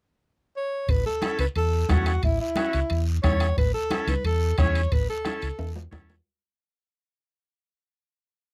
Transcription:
0.57 alto saxophone C#5
0.88 fingered electric bass A1, alto saxophone B4, bombo low, high timbale, long guiro
1.05 alto saxophone A4, high conga
1.22 transistor combo organ C#4 E4 A4, bombo rim, high conga, high timbale, short guiro
1.39 fingered electric bass C#2, alto saxophone B4, high timbale, short guiro
1.56 fingered electric bass E2, alto saxophone A4, high conga, high timbale, long guiro
1.89 fingered electric bass E2, transistor combo organ C#4 E4 A4, alto saxophone F#4, bombo low, bombo rim, high conga, high timbale, low timbale, short guiro
2.06 bombo rim, high timbale, short guiro
2.23 fingered electric bass A1, alto saxophone E4, bombo low, high timbale, long guiro
2.39 alto saxophone E4, high conga
2.56 transistor combo organ C#4 E4 F#4, bombo rim, high conga, high timbale, short guiro
2.73 fingered electric bass C#2, high timbale, short guiro
2.90 fingered electric bass E2, high conga, high timbale, long guiro
3.23 fingered electric bass E2, transistor combo organ C#4 E4 A4, alto saxophone C#5, bombo low, bombo rim, high conga, high timbale, short guiro
3.40 bombo rim, high timbale, short guiro
3.57 fingered electric bass A1, alto saxophone B4, bombo low, high timbale, long guiro
3.74 alto saxophone A4, high conga
3.91 transistor combo organ C#4 E4 A4, bombo rim, high conga, high timbale, short guiro
4.07 fingered electric bass C#2, alto saxophone B4, high conga, high timbale, short guiro
4.24 fingered electric bass E2, alto saxophone A4, high timbale, long guiro
4.58 fingered electric bass E2, transistor combo organ C#4 E4 G#4, alto saxophone C#5, bombo low, bombo rim, high conga, high timbale, short guiro
4.75 high timbale, short guiro
4.92 fingered electric bass A1, alto saxophone B4, bombo low, high timbale, long guiro
5.09 alto saxophone A4, high conga
5.24 transistor combo organ C#4 E4 A4, bombo rim, high conga, high timbale, short guiro
5.42 fingered electric bass C#2, high timbale, short guiro
5.59 fingered electric bass E2, high conga, high timbale, long guiro
5.76 low timbale
5.91 fingered electric bass E2, transistor combo organ C#4 E4 A4, bombo low, bombo rim, high conga, low timbale, short guiro
6.09 low timbale, short guiro

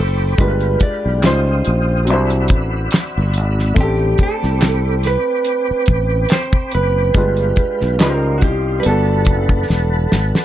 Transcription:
Already playing: upright piano A3 D4 G4 C5, tonewheel organ C5 G5 B5 D6
0.00 fretless electric bass F#1, clean electric guitar A4
0.38 fretless electric bass G1, upright piano G#3 D4 F4 G4, tonewheel organ G#3 F5, clean electric guitar B4, kick, closed hi-hat
0.42 upright piano A#4
0.48 upright piano B4
0.60 closed hi-hat
0.80 clean electric guitar D5, kick, closed hi-hat
1.06 fretless electric bass B1
1.22 fretless electric bass C#2, upright piano G3 C#4 D#4 F4, tonewheel organ C5 D#6, clean electric guitar C5, snare, clap, closed hi-hat
1.27 upright piano C5
1.65 fretless electric bass A#1, closed hi-hat
2.05 upright piano F#3 C4, tonewheel organ D5 F#5 B5 E6, closed hi-hat
2.09 fretless electric bass C2, upright piano D4 E4
2.13 upright piano C5
2.30 closed hi-hat
2.48 fretless electric bass A1, kick, closed hi-hat
2.91 snare, clap, closed hi-hat
3.18 fretless electric bass G1
3.33 fretless electric bass G#1, closed hi-hat
3.59 snare
3.74 fretless electric bass A1, upright piano A3 C4 D4, tonewheel organ C4 G5 B5 D6, kick, closed hi-hat
3.80 upright piano G4 A4, clean electric guitar G4
4.18 kick, closed hi-hat
4.23 clean electric guitar A4
4.43 fretless electric bass C2, snare
4.61 snare, clap, closed hi-hat
5.03 clean electric guitar B4, snare, closed hi-hat
5.44 closed hi-hat
5.71 muted fretless electric bass stroke
5.86 fretless electric bass A1, kick, closed hi-hat
6.29 clean electric guitar C5, snare, clap, closed hi-hat
6.53 kick
6.71 fretless electric bass F#1, clean electric guitar B4, closed hi-hat
7.14 fretless electric bass G1, upright piano G#3 D4 F4 G4, tonewheel organ G#3 F5, kick, closed hi-hat
7.18 upright piano B4
7.37 closed hi-hat
7.56 kick, closed hi-hat
7.81 fretless electric bass B1, snare
7.99 fretless electric bass C#2, upright piano G3 C#4 D#4 F4 B4, tonewheel organ G4 D#5 C6, clean electric guitar A#4, snare, clap, closed hi-hat
8.09 upright piano C5
8.38 clean electric guitar F#4, closed hi-hat
8.42 fretless electric bass C2, clean electric guitar G4, kick
8.80 upright piano G3 B3, clean electric guitar B4, closed hi-hat
8.85 fretless electric bass G1, upright piano D4 F#4, tonewheel organ A4 F#5 A5 B5, clean electric guitar A4
8.89 upright piano A4
9.25 fretless electric bass F#1, kick, closed hi-hat
9.49 kick
9.70 fretless electric bass E1, snare
10.12 fretless electric bass G#1, snare
10.35 snare

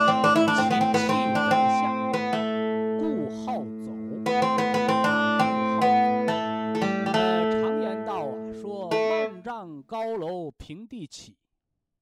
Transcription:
Already playing: cello A2
0.08 bouzouki C4
0.24 bouzouki D4
0.36 bouzouki E4
0.48 bouzouki D4
0.58 bouzouki C4
0.71 bouzouki B3
0.81 bouzouki C4
0.94 bouzouki B3
1.09 bouzouki C4
1.35 bouzouki D4
1.51 bouzouki C4
2.14 bouzouki B3
2.33 bouzouki A3
3.31 cello A2
4.26 bouzouki B3
4.42 bouzouki C4
4.58 bouzouki B3
4.74 bouzouki B3
4.89 bouzouki C4
5.04 bouzouki D4
5.39 bouzouki C4
5.82 bouzouki B3
6.28 bouzouki A3
6.75 bouzouki A3
6.82 bouzouki G3
7.06 bouzouki G3
7.14 bouzouki A3
8.91 bouzouki A3

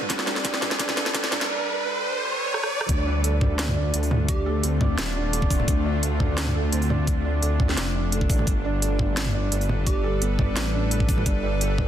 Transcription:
Already playing: synth drone G3 D4 A4 B4, felt piano D4 A4, riser
0.02 mid tom
0.10 detuned saw bass G1, felt piano D4, kick, snare, closed hi-hat
0.19 snare
0.27 felt piano D4, snare
0.36 snare
0.45 felt piano D4, kick, snare, closed hi-hat
0.54 snare
0.62 felt piano D4, snare, mid tom
0.71 snare
0.79 felt piano D4, kick, snare, closed hi-hat
0.89 snare, mid tom
0.97 felt piano D4, snare
1.06 snare
1.14 detuned saw bass G1, felt piano D4, kick, snare, closed hi-hat
1.24 snare
1.32 felt piano D4, snare, mid tom
1.41 snare
2.54 cross-stick
2.63 cross-stick
2.81 cross-stick
2.89 detuned saw bass D2, synth drone D3 A3 D4 F4, felt piano D4, kick, closed hi-hat
3.07 felt piano D4
3.24 felt piano A4, closed hi-hat
3.41 felt piano D4, kick, mid tom
3.59 snare, closed hi-hat
3.68 mid tom
3.76 felt piano D5
3.94 detuned saw bass D2, felt piano A4, closed hi-hat
4.03 open hi-hat
4.11 felt piano D4, mid tom
4.28 felt piano D4, digital synth lead G4, kick, closed hi-hat
4.46 felt piano A4
4.63 detuned saw bass D2, felt piano C4, closed hi-hat
4.81 felt piano D5, kick, mid tom
4.98 detuned saw bass D#1, snare, closed hi-hat
5.16 felt piano D4
5.33 felt piano A4, closed hi-hat
5.42 kick
5.50 felt piano D4, kick, open hi-hat
5.60 mid tom
5.68 detuned saw bass D2, felt piano D4, kick, closed hi-hat
5.85 felt piano D5
6.03 felt piano A4, closed hi-hat
6.20 felt piano D4, kick, mid tom
6.38 felt piano D4, snare, closed hi-hat
6.47 mid tom
6.55 felt piano A4
6.73 detuned saw bass D2, felt piano C4, closed hi-hat
6.82 open hi-hat
6.90 felt piano D5, mid tom
7.07 felt piano D4, kick, closed hi-hat
7.25 felt piano D4
7.42 detuned saw bass D2, felt piano A4, closed hi-hat
7.60 felt piano D4, kick, mid tom
7.69 snare
7.77 detuned saw bass F1, felt piano D4, snare, closed hi-hat
7.95 felt piano D5
8.12 felt piano A4, closed hi-hat
8.21 kick
8.30 detuned saw bass A1, felt piano D4, kick, open hi-hat
8.39 mid tom
8.47 detuned saw bass G1, synth drone G3 A4 B4, felt piano D4, kick, closed hi-hat
8.65 felt piano D4
8.82 felt piano A4, closed hi-hat
8.99 felt piano D4, kick, mid tom
9.17 snare, closed hi-hat
9.26 mid tom
9.34 felt piano D5
9.52 detuned saw bass G1, felt piano A4, closed hi-hat
9.61 open hi-hat
9.69 felt piano D4, mid tom
9.87 felt piano D4, digital synth lead G4, kick, closed hi-hat
10.04 felt piano A4
10.21 detuned saw bass G1, felt piano B3, closed hi-hat
10.39 felt piano D5, kick, mid tom
10.56 detuned saw bass A1, snare, closed hi-hat
10.74 felt piano D4
10.91 felt piano A4, closed hi-hat
11.00 kick
11.09 felt piano D4, kick, open hi-hat
11.18 mid tom
11.26 detuned saw bass G1, felt piano D4, kick, closed hi-hat
11.44 felt piano D5
11.61 felt piano A4, closed hi-hat
11.78 felt piano D4, kick, mid tom

